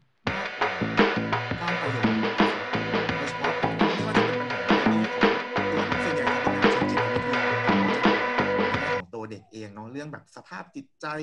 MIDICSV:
0, 0, Header, 1, 5, 480
1, 0, Start_track
1, 0, Tempo, 705882
1, 182, Time_signature, 4, 2, 24, 8
1, 6122, End_track
2, 0, Start_track
2, 0, Title_t, "Synth texture"
2, 0, Program_c, 0, 99
2, 176, Note_on_c, 0, 71, 78
2, 179, Note_on_c, 0, 59, 83
2, 6122, Note_off_c, 0, 59, 0
2, 6122, Note_off_c, 0, 71, 0
2, 6122, End_track
3, 0, Start_track
3, 0, Title_t, "Fingered electric bass"
3, 0, Program_c, 1, 33
3, 551, Note_on_c, 1, 33, 89
3, 650, Note_off_c, 1, 33, 0
3, 790, Note_on_c, 1, 33, 89
3, 890, Note_off_c, 1, 33, 0
3, 1387, Note_on_c, 1, 45, 88
3, 1495, Note_off_c, 1, 45, 0
3, 1866, Note_on_c, 1, 33, 76
3, 2446, Note_off_c, 1, 33, 0
3, 2471, Note_on_c, 1, 33, 93
3, 2570, Note_off_c, 1, 33, 0
3, 2713, Note_on_c, 1, 33, 79
3, 2811, Note_off_c, 1, 33, 0
3, 3305, Note_on_c, 1, 45, 92
3, 3414, Note_off_c, 1, 45, 0
3, 3788, Note_on_c, 1, 31, 78
3, 4366, Note_off_c, 1, 31, 0
3, 4394, Note_on_c, 1, 31, 92
3, 4492, Note_off_c, 1, 31, 0
3, 4632, Note_on_c, 1, 31, 93
3, 4731, Note_off_c, 1, 31, 0
3, 5225, Note_on_c, 1, 43, 89
3, 5334, Note_off_c, 1, 43, 0
3, 5705, Note_on_c, 1, 31, 82
3, 6122, Note_off_c, 1, 31, 0
3, 6122, End_track
4, 0, Start_track
4, 0, Title_t, "Darbuka"
4, 180, Note_on_c, 9, 63, 43
4, 248, Note_off_c, 9, 63, 0
4, 303, Note_on_c, 9, 63, 26
4, 371, Note_off_c, 9, 63, 0
4, 416, Note_on_c, 9, 63, 86
4, 484, Note_off_c, 9, 63, 0
4, 552, Note_on_c, 9, 63, 36
4, 620, Note_off_c, 9, 63, 0
4, 665, Note_on_c, 9, 63, 50
4, 733, Note_off_c, 9, 63, 0
4, 784, Note_on_c, 9, 63, 24
4, 852, Note_off_c, 9, 63, 0
4, 897, Note_on_c, 9, 64, 75
4, 902, Note_on_c, 9, 63, 94
4, 965, Note_off_c, 9, 64, 0
4, 970, Note_off_c, 9, 63, 0
4, 1017, Note_on_c, 9, 63, 35
4, 1085, Note_off_c, 9, 63, 0
4, 1146, Note_on_c, 9, 63, 48
4, 1214, Note_off_c, 9, 63, 0
4, 1265, Note_on_c, 9, 63, 26
4, 1265, Note_on_c, 9, 64, 89
4, 1333, Note_off_c, 9, 63, 0
4, 1333, Note_off_c, 9, 64, 0
4, 1384, Note_on_c, 9, 63, 80
4, 1452, Note_off_c, 9, 63, 0
4, 1515, Note_on_c, 9, 63, 36
4, 1583, Note_off_c, 9, 63, 0
4, 1623, Note_on_c, 9, 63, 45
4, 1691, Note_off_c, 9, 63, 0
4, 1749, Note_on_c, 9, 63, 24
4, 1817, Note_off_c, 9, 63, 0
4, 1857, Note_on_c, 9, 63, 74
4, 1925, Note_off_c, 9, 63, 0
4, 1988, Note_on_c, 9, 63, 37
4, 2056, Note_off_c, 9, 63, 0
4, 2099, Note_on_c, 9, 63, 45
4, 2167, Note_off_c, 9, 63, 0
4, 2221, Note_on_c, 9, 63, 26
4, 2289, Note_off_c, 9, 63, 0
4, 2341, Note_on_c, 9, 63, 86
4, 2409, Note_off_c, 9, 63, 0
4, 2466, Note_on_c, 9, 63, 36
4, 2534, Note_off_c, 9, 63, 0
4, 2580, Note_on_c, 9, 63, 50
4, 2648, Note_off_c, 9, 63, 0
4, 2707, Note_on_c, 9, 63, 23
4, 2775, Note_off_c, 9, 63, 0
4, 2819, Note_on_c, 9, 63, 79
4, 2820, Note_on_c, 9, 64, 75
4, 2887, Note_off_c, 9, 63, 0
4, 2888, Note_off_c, 9, 64, 0
4, 2947, Note_on_c, 9, 63, 35
4, 3015, Note_off_c, 9, 63, 0
4, 3065, Note_on_c, 9, 63, 50
4, 3133, Note_off_c, 9, 63, 0
4, 3187, Note_on_c, 9, 63, 26
4, 3255, Note_off_c, 9, 63, 0
4, 3306, Note_on_c, 9, 63, 99
4, 3374, Note_off_c, 9, 63, 0
4, 3426, Note_on_c, 9, 63, 39
4, 3494, Note_off_c, 9, 63, 0
4, 3542, Note_on_c, 9, 63, 46
4, 3610, Note_off_c, 9, 63, 0
4, 3665, Note_on_c, 9, 63, 26
4, 3733, Note_off_c, 9, 63, 0
4, 3779, Note_on_c, 9, 63, 84
4, 3847, Note_off_c, 9, 63, 0
4, 3906, Note_on_c, 9, 63, 39
4, 3974, Note_off_c, 9, 63, 0
4, 4020, Note_on_c, 9, 63, 51
4, 4088, Note_off_c, 9, 63, 0
4, 4151, Note_on_c, 9, 63, 27
4, 4219, Note_off_c, 9, 63, 0
4, 4261, Note_on_c, 9, 63, 91
4, 4329, Note_off_c, 9, 63, 0
4, 4386, Note_on_c, 9, 63, 36
4, 4454, Note_off_c, 9, 63, 0
4, 4503, Note_on_c, 9, 63, 48
4, 4571, Note_off_c, 9, 63, 0
4, 4628, Note_on_c, 9, 63, 28
4, 4696, Note_off_c, 9, 63, 0
4, 4739, Note_on_c, 9, 63, 94
4, 4740, Note_on_c, 9, 64, 73
4, 4807, Note_off_c, 9, 63, 0
4, 4808, Note_off_c, 9, 64, 0
4, 4862, Note_on_c, 9, 63, 33
4, 4930, Note_off_c, 9, 63, 0
4, 4978, Note_on_c, 9, 63, 52
4, 5046, Note_off_c, 9, 63, 0
4, 5103, Note_on_c, 9, 64, 74
4, 5106, Note_on_c, 9, 63, 23
4, 5171, Note_off_c, 9, 64, 0
4, 5174, Note_off_c, 9, 63, 0
4, 5219, Note_on_c, 9, 63, 88
4, 5287, Note_off_c, 9, 63, 0
4, 5341, Note_on_c, 9, 63, 40
4, 5409, Note_off_c, 9, 63, 0
4, 5452, Note_on_c, 9, 63, 49
4, 5520, Note_off_c, 9, 63, 0
4, 5582, Note_on_c, 9, 63, 30
4, 5650, Note_off_c, 9, 63, 0
4, 5700, Note_on_c, 9, 63, 97
4, 5768, Note_off_c, 9, 63, 0
4, 5824, Note_on_c, 9, 63, 38
4, 5892, Note_off_c, 9, 63, 0
4, 5939, Note_on_c, 9, 63, 52
4, 6007, Note_off_c, 9, 63, 0
4, 6065, Note_on_c, 9, 63, 27
4, 6122, Note_off_c, 9, 63, 0
4, 6122, End_track
5, 0, Start_track
5, 0, Title_t, "Drums"
5, 183, Note_on_c, 9, 36, 105
5, 183, Note_on_c, 9, 51, 81
5, 251, Note_off_c, 9, 36, 0
5, 251, Note_off_c, 9, 51, 0
5, 309, Note_on_c, 9, 51, 39
5, 377, Note_off_c, 9, 51, 0
5, 422, Note_on_c, 9, 51, 65
5, 490, Note_off_c, 9, 51, 0
5, 662, Note_on_c, 9, 51, 80
5, 674, Note_on_c, 9, 38, 109
5, 730, Note_off_c, 9, 51, 0
5, 742, Note_off_c, 9, 38, 0
5, 789, Note_on_c, 9, 51, 41
5, 857, Note_off_c, 9, 51, 0
5, 903, Note_on_c, 9, 51, 58
5, 971, Note_off_c, 9, 51, 0
5, 1028, Note_on_c, 9, 36, 97
5, 1096, Note_off_c, 9, 36, 0
5, 1140, Note_on_c, 9, 51, 84
5, 1208, Note_off_c, 9, 51, 0
5, 1381, Note_on_c, 9, 51, 59
5, 1393, Note_on_c, 9, 38, 36
5, 1449, Note_off_c, 9, 51, 0
5, 1461, Note_off_c, 9, 38, 0
5, 1518, Note_on_c, 9, 38, 36
5, 1586, Note_off_c, 9, 38, 0
5, 1620, Note_on_c, 9, 51, 77
5, 1632, Note_on_c, 9, 38, 102
5, 1688, Note_off_c, 9, 51, 0
5, 1700, Note_off_c, 9, 38, 0
5, 1860, Note_on_c, 9, 51, 63
5, 1928, Note_off_c, 9, 51, 0
5, 1997, Note_on_c, 9, 38, 39
5, 2065, Note_off_c, 9, 38, 0
5, 2100, Note_on_c, 9, 51, 80
5, 2101, Note_on_c, 9, 36, 106
5, 2168, Note_off_c, 9, 51, 0
5, 2169, Note_off_c, 9, 36, 0
5, 2226, Note_on_c, 9, 51, 42
5, 2294, Note_off_c, 9, 51, 0
5, 2341, Note_on_c, 9, 51, 68
5, 2409, Note_off_c, 9, 51, 0
5, 2467, Note_on_c, 9, 51, 42
5, 2535, Note_off_c, 9, 51, 0
5, 2579, Note_on_c, 9, 46, 80
5, 2590, Note_on_c, 9, 38, 108
5, 2647, Note_off_c, 9, 46, 0
5, 2658, Note_off_c, 9, 38, 0
5, 2820, Note_on_c, 9, 51, 67
5, 2832, Note_on_c, 9, 38, 90
5, 2888, Note_off_c, 9, 51, 0
5, 2900, Note_off_c, 9, 38, 0
5, 2946, Note_on_c, 9, 51, 39
5, 3014, Note_off_c, 9, 51, 0
5, 3060, Note_on_c, 9, 51, 60
5, 3128, Note_off_c, 9, 51, 0
5, 3187, Note_on_c, 9, 51, 76
5, 3198, Note_on_c, 9, 38, 99
5, 3255, Note_off_c, 9, 51, 0
5, 3266, Note_off_c, 9, 38, 0
5, 3302, Note_on_c, 9, 51, 35
5, 3370, Note_off_c, 9, 51, 0
5, 3429, Note_on_c, 9, 51, 51
5, 3497, Note_off_c, 9, 51, 0
5, 3543, Note_on_c, 9, 51, 77
5, 3555, Note_on_c, 9, 38, 105
5, 3611, Note_off_c, 9, 51, 0
5, 3623, Note_off_c, 9, 38, 0
5, 3671, Note_on_c, 9, 51, 36
5, 3739, Note_off_c, 9, 51, 0
5, 3785, Note_on_c, 9, 51, 64
5, 3853, Note_off_c, 9, 51, 0
5, 3922, Note_on_c, 9, 38, 34
5, 3990, Note_off_c, 9, 38, 0
5, 4024, Note_on_c, 9, 36, 106
5, 4024, Note_on_c, 9, 51, 84
5, 4092, Note_off_c, 9, 36, 0
5, 4092, Note_off_c, 9, 51, 0
5, 4150, Note_on_c, 9, 51, 40
5, 4218, Note_off_c, 9, 51, 0
5, 4265, Note_on_c, 9, 51, 67
5, 4333, Note_off_c, 9, 51, 0
5, 4503, Note_on_c, 9, 51, 84
5, 4515, Note_on_c, 9, 38, 113
5, 4571, Note_off_c, 9, 51, 0
5, 4583, Note_off_c, 9, 38, 0
5, 4631, Note_on_c, 9, 51, 37
5, 4699, Note_off_c, 9, 51, 0
5, 4745, Note_on_c, 9, 51, 63
5, 4813, Note_off_c, 9, 51, 0
5, 4870, Note_on_c, 9, 36, 94
5, 4938, Note_off_c, 9, 36, 0
5, 4986, Note_on_c, 9, 51, 87
5, 5054, Note_off_c, 9, 51, 0
5, 5226, Note_on_c, 9, 51, 64
5, 5238, Note_on_c, 9, 38, 40
5, 5294, Note_off_c, 9, 51, 0
5, 5306, Note_off_c, 9, 38, 0
5, 5361, Note_on_c, 9, 38, 34
5, 5429, Note_off_c, 9, 38, 0
5, 5463, Note_on_c, 9, 51, 75
5, 5475, Note_on_c, 9, 38, 102
5, 5531, Note_off_c, 9, 51, 0
5, 5543, Note_off_c, 9, 38, 0
5, 5703, Note_on_c, 9, 51, 61
5, 5771, Note_off_c, 9, 51, 0
5, 5840, Note_on_c, 9, 38, 40
5, 5908, Note_off_c, 9, 38, 0
5, 5944, Note_on_c, 9, 36, 106
5, 5944, Note_on_c, 9, 51, 83
5, 6012, Note_off_c, 9, 36, 0
5, 6012, Note_off_c, 9, 51, 0
5, 6070, Note_on_c, 9, 51, 39
5, 6122, Note_off_c, 9, 51, 0
5, 6122, End_track
0, 0, End_of_file